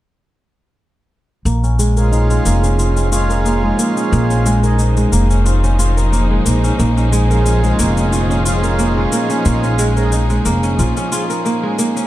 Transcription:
1.45 2.37 A#1 medium
1.45 12.07 A#2 medium
1.45 2.45 A#3 medium
1.45 shaker soft
1.62 12.07 F3 medium
1.62 2.63 C#4 medium
1.62 shaker soft
1.79 2.29 G#3 medium
1.79 12.07 G#4 medium
1.79 shaker medium
1.88 12.07 C5 medium
1.95 3.08 G#3 medium
1.95 3.09 C#4 medium
1.95 3.24 A#4 medium
1.95 shaker soft
1.99 12.07 C#4 medium
1.99 3.10 F4 medium
2.12 3.74 D#4 medium
2.12 shaker soft
2.21 12.07 D#4 medium
2.30 3.62 G#3 medium
2.30 shaker soft
2.45 3.70 F1 medium
2.45 3.45 A#3 medium
2.45 shaker medium
2.63 2.96 C#4 medium
2.63 shaker soft
2.79 3.12 F4 medium
2.79 shaker soft
2.97 3.96 C#4 medium
2.97 shaker soft
3.10 4.58 G#3 medium
3.10 4.59 C#4 medium
3.10 4.63 F4 medium
3.10 shaker medium
3.14 4.60 F4 loud
3.30 4.57 A#4 medium
3.30 shaker soft
3.45 3.78 A#3 medium
3.45 shaker soft
3.63 4.45 G#3 medium
3.79 4.12 A#3 medium
3.79 shaker medium
3.97 4.30 C#4 medium
3.97 shaker soft
4.12 5.04 A#1 medium
4.12 5.12 A#3 medium
4.12 shaker soft
4.30 5.29 C#4 medium
4.30 shaker soft
4.46 4.95 G#3 medium
4.46 shaker medium
4.62 4.80 G#3 medium
4.62 4.81 C#4 medium
4.62 4.81 D#4 medium
4.62 5.91 A#4 medium
4.62 shaker soft
4.79 6.41 D#4 medium
4.79 shaker soft
4.97 6.29 G#3 medium
4.97 shaker soft
5.12 6.37 F1 medium
5.12 6.12 A#3 medium
5.12 shaker medium
5.30 5.63 C#4 medium
5.30 shaker soft
5.45 5.78 F4 medium
5.45 shaker soft
5.63 6.63 C#4 medium
5.63 shaker soft
5.78 5.91 G#3 medium
5.78 5.91 C#4 medium
5.78 7.30 F4 medium
5.78 5.92 F4 medium
5.78 shaker medium
5.97 7.24 A#4 medium
5.97 shaker soft
6.12 6.45 A#3 medium
6.12 shaker soft
6.30 7.11 G#3 medium
6.46 6.68 A#1 medium
6.46 6.79 A#3 medium
6.46 shaker medium
6.64 6.97 C#4 medium
6.64 shaker soft
6.79 7.71 A#1 medium
6.79 7.79 A#3 medium
6.79 shaker soft
6.97 7.96 C#4 medium
6.97 shaker soft
7.12 7.62 G#3 medium
7.12 shaker medium
7.28 8.41 G#3 medium
7.28 8.42 C#4 medium
7.28 8.58 A#4 medium
7.28 shaker soft
7.32 8.43 F4 medium
7.46 9.08 D#4 medium
7.46 shaker soft
7.64 8.96 G#3 medium
7.64 shaker soft
7.79 9.04 F1 medium
7.79 8.79 A#3 medium
7.79 shaker medium
7.97 8.29 C#4 medium
7.97 shaker soft
8.12 8.45 F4 medium
8.12 shaker soft
8.30 9.29 C#4 medium
8.30 shaker soft
8.43 9.91 G#3 medium
8.43 9.92 C#4 medium
8.43 9.96 F4 medium
8.43 9.93 F4 loud
8.43 shaker medium
8.63 9.90 A#4 medium
8.63 shaker soft
8.79 9.12 A#3 medium
8.79 shaker soft
8.97 9.78 G#3 medium
9.12 9.45 A#3 medium
9.12 shaker medium
9.30 9.63 C#4 medium
9.30 shaker soft
9.45 10.37 A#1 medium
9.45 10.45 A#3 medium
9.45 shaker soft
9.63 10.63 C#4 medium
9.63 shaker soft
9.79 10.29 G#3 medium
9.79 shaker medium
9.95 10.14 G#3 medium
9.95 10.14 C#4 medium
9.95 10.15 D#4 loud
9.95 11.24 A#4 medium
9.95 shaker soft
10.12 11.74 D#4 medium
10.12 shaker soft
10.30 11.62 G#3 medium
10.30 shaker soft
10.45 10.78 F1 medium
10.45 11.45 A#3 medium
10.45 shaker medium
10.63 10.97 C#4 medium
10.63 shaker soft
10.79 10.91 A#1 medium
10.79 11.12 F4 medium
10.79 shaker soft
10.97 11.96 C#4 medium
10.97 shaker soft
11.11 11.24 G#3 medium
11.11 11.25 C#4 medium
11.11 12.07 F4 medium
11.11 11.25 F4 medium
11.11 shaker medium
11.30 12.07 A#4 medium
11.30 shaker soft
11.46 11.78 A#3 medium
11.46 shaker soft
11.63 12.07 G#3 medium
11.79 12.07 A#3 medium
11.79 shaker medium
11.96 12.07 C#4 medium
11.96 shaker soft

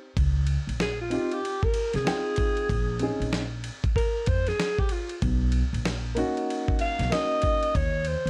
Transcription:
0.17 0.56 C#2 medium
0.17 kick loud
0.17 ride medium
0.47 ride medium
0.67 1.16 A#1 medium
0.67 ride soft
0.80 0.99 G#4 medium
0.80 snare loud
0.80 hi-hat pedal soft
0.80 ride medium
1.01 1.35 F4 medium
1.10 1.35 C4 medium
1.10 1.36 D#4 medium
1.10 1.36 F4 medium
1.10 1.37 G4 medium
1.10 ride medium
1.31 1.66 G4 medium
1.31 ride soft
1.45 ride medium
1.63 1.95 A#4 medium
1.63 kick medium
1.74 ride medium
1.93 2.03 C2 medium
1.93 3.49 G#4 loud
1.93 snare soft
1.93 ride soft
2.05 2.69 C4 medium
2.05 2.69 D#4 soft
2.05 2.70 F4 medium
2.05 2.70 G5 medium
2.05 snare loud
2.05 hi-hat pedal soft
2.05 ride medium
2.36 kick medium
2.36 ride medium
2.57 ride soft
2.69 3.08 A#1 loud
2.69 kick loud
2.69 ride medium
2.99 3.40 C4 medium
2.99 3.40 C#4 medium
2.99 3.41 D#4 medium
2.99 3.41 G#4 medium
2.99 ride medium
3.20 3.68 A#1 medium
3.20 ride soft
3.33 snare loud
3.33 hi-hat pedal soft
3.33 ride medium
3.64 ride medium
3.84 kick medium
3.84 ride soft
3.96 4.29 A#4 loud
3.96 kick medium
3.96 ride medium
4.26 4.51 F2 medium
4.26 4.50 C5 loud
4.26 kick medium
4.26 ride medium
4.47 4.81 G#4 medium
4.47 snare soft
4.47 ride soft
4.60 snare loud
4.60 hi-hat pedal medium
4.60 ride medium
4.79 4.93 G4 medium
4.79 kick medium
4.89 5.23 F4 medium
4.89 ride medium
5.09 ride soft
5.22 5.61 B1 loud
5.22 kick loud
5.22 ride medium
5.52 ride medium
5.73 6.21 A#1 medium
5.73 ride soft
5.85 snare loud
5.85 hi-hat pedal soft
5.85 ride medium
6.15 7.06 A#3 medium
6.15 7.07 C#4 medium
6.15 7.07 D#4 medium
6.15 7.08 F#4 loud
6.15 ride medium
6.37 ride soft
6.50 ride medium
6.68 kick medium
6.79 7.14 F5 loud
6.79 ride medium
6.99 7.09 B1 medium
6.99 snare soft
6.99 ride soft
7.10 7.74 A#3 medium
7.10 7.75 C#4 medium
7.10 7.75 D#4 medium
7.10 7.76 F#4 medium
7.10 7.77 D#5 loud
7.10 snare loud
7.10 hi-hat pedal soft
7.10 ride medium
7.42 kick medium
7.42 ride medium
7.63 ride soft
7.75 8.14 D#2 loud
7.75 8.09 C#5 medium
7.75 kick loud
7.75 ride medium
8.05 8.29 C5 loud
8.05 ride medium
8.26 8.29 D#2 medium

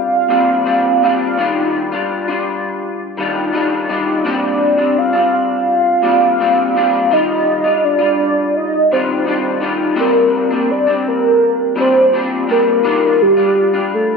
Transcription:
0.00 0.30 G3 soft
0.00 0.29 C4 soft
0.00 0.31 D4 medium
0.00 1.03 F5 loud
0.29 0.64 A#2 medium
0.29 0.64 G3 medium
0.29 0.65 C4 medium
0.29 0.66 D4 medium
0.65 1.01 A#2 medium
0.65 1.02 G3 medium
0.65 1.02 C4 medium
0.65 1.02 D4 medium
1.02 1.38 A#2 medium
1.02 1.37 G3 medium
1.02 1.38 C4 medium
1.02 1.38 D4 medium
1.02 1.71 F5 loud
1.38 1.92 D#3 medium
1.38 1.92 G3 medium
1.38 1.92 D4 medium
1.38 1.90 F4 medium
1.92 2.29 G3 soft
1.92 2.28 D4 medium
1.92 2.27 F4 medium
2.28 3.17 G3 soft
2.28 3.19 D4 medium
2.28 3.20 F4 medium
3.17 3.51 D#3 medium
3.17 3.52 G3 medium
3.17 3.53 D4 medium
3.17 3.54 F4 medium
3.53 3.88 D#3 medium
3.53 3.88 G3 medium
3.53 3.89 D4 medium
3.53 3.90 F4 medium
3.89 4.25 D#3 medium
3.89 4.24 G3 medium
3.89 4.25 D4 medium
3.89 4.26 F4 medium
4.24 4.78 A#2 medium
4.24 4.79 G3 medium
4.24 4.77 C4 medium
4.24 4.76 D4 medium
4.24 5.00 D5 loud
4.77 5.14 G3 soft
4.77 5.14 C4 soft
4.77 5.12 D4 soft
4.98 5.33 F5 loud
5.13 6.02 G3 soft
5.13 6.03 C4 soft
5.13 6.04 D4 medium
5.33 7.15 F5 loud
6.02 6.38 A#2 medium
6.02 6.39 G3 medium
6.02 6.40 C4 medium
6.02 6.40 D4 medium
6.39 6.73 A#2 medium
6.39 6.75 G3 medium
6.39 6.76 C4 medium
6.39 6.76 D4 medium
6.75 7.11 A#2 medium
6.75 7.10 G3 medium
6.75 7.12 C4 medium
6.75 7.12 D4 medium
7.11 7.65 D#3 medium
7.11 7.65 G3 medium
7.11 7.63 F4 medium
7.11 7.86 D#5 loud
7.64 8.00 G3 soft
7.64 8.01 D4 soft
7.64 7.97 F4 medium
7.84 8.58 D5 medium
7.99 8.92 G3 soft
7.99 8.94 F4 medium
8.57 8.91 D#5 medium
8.92 9.25 D#3 medium
8.92 9.26 G3 medium
8.92 9.27 D4 medium
8.92 9.27 F4 medium
8.92 9.59 C5 medium
9.26 9.59 D#3 medium
9.26 9.60 G3 medium
9.26 9.61 D4 medium
9.26 9.62 F4 medium
9.60 9.97 D#3 medium
9.60 9.95 G3 medium
9.60 9.96 D4 medium
9.60 9.97 F4 medium
9.95 10.50 A#2 medium
9.95 10.50 G3 medium
9.95 10.50 C4 medium
9.95 10.49 D4 medium
10.00 10.73 A#4 loud
10.51 10.88 G3 soft
10.51 10.87 C4 soft
10.51 10.86 D4 soft
10.71 11.06 D5 loud
10.87 11.75 G3 soft
10.87 11.76 C4 soft
10.87 11.77 D4 soft
11.08 11.74 A#4 loud
11.75 12.11 A#2 medium
11.75 12.12 G3 medium
11.75 12.13 C4 medium
11.75 12.13 D4 medium
11.80 12.46 C5 loud
12.12 12.46 A#2 medium
12.12 12.47 G3 medium
12.12 12.48 C4 medium
12.12 12.49 D4 medium
12.47 12.84 A#2 soft
12.47 12.83 G3 medium
12.47 12.84 C4 medium
12.47 12.83 D4 medium
12.47 13.24 A#4 loud
12.84 13.38 D#3 medium
12.84 13.38 G3 medium
12.84 13.37 D4 medium
12.84 13.35 F4 medium
13.22 13.96 G4 medium
13.37 13.74 G3 soft
13.37 13.73 D4 soft
13.37 13.72 F4 medium
13.74 14.17 G3 soft
13.74 14.17 D4 soft
13.74 14.17 F4 soft
13.94 14.17 A4 medium

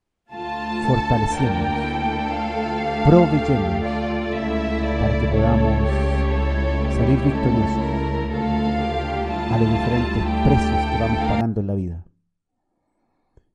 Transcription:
0.32 4.30 D2 soft
0.32 4.31 D2 soft
0.32 1.30 A3 soft
0.32 1.30 F4 soft
0.32 0.81 F4 soft
0.32 1.29 A5 medium
0.84 1.34 A4 soft
1.32 2.32 A#3 soft
1.32 1.83 D4 soft
1.32 1.84 A#4 soft
1.32 2.33 G5 soft
1.83 2.34 E4 soft
1.83 3.35 A4 soft
2.32 4.33 A3 soft
2.32 2.85 F4 soft
2.32 3.84 F5 medium
2.85 3.34 G4 soft
3.35 3.85 G4 soft
3.35 5.30 A4 soft
3.85 4.34 F4 soft
3.85 4.33 D5 soft
4.34 8.29 C#2 soft
4.34 5.32 A3 soft
4.34 5.34 E4 soft
4.34 4.84 E5 soft
4.84 5.34 D5 soft
5.33 6.31 A3 soft
5.33 6.31 A4 soft
5.33 5.83 A4 soft
5.33 7.83 C#5 soft
5.85 6.33 G4 soft
6.33 6.83 A3 soft
6.33 8.29 E4 soft
6.33 6.83 A4 soft
6.84 7.34 G3 soft
6.84 7.34 G4 soft
7.34 8.31 A3 soft
7.34 7.84 A4 soft
7.83 8.33 A#4 soft
8.32 11.41 D2 soft
8.32 9.28 A3 soft
8.32 8.80 F4 soft
8.32 8.81 A4 soft
8.32 9.26 F5 medium
8.81 9.29 F4 soft
8.81 9.30 G4 soft
9.30 10.27 G3 soft
9.30 11.21 E4 soft
9.30 10.27 F4 soft
9.30 10.27 A5 soft
10.25 11.25 A3 soft
10.25 10.75 G4 soft
10.25 11.24 G5 medium
10.75 11.25 A4 soft
11.25 11.41 A#3 soft
11.25 11.41 D4 soft
11.25 11.41 A#4 soft
11.25 11.41 F5 medium

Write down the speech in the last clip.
fortaleciéndonos, proveyéndonos para que podamos salir victoriosos a los diferentes precios que vamos pagando en la vida.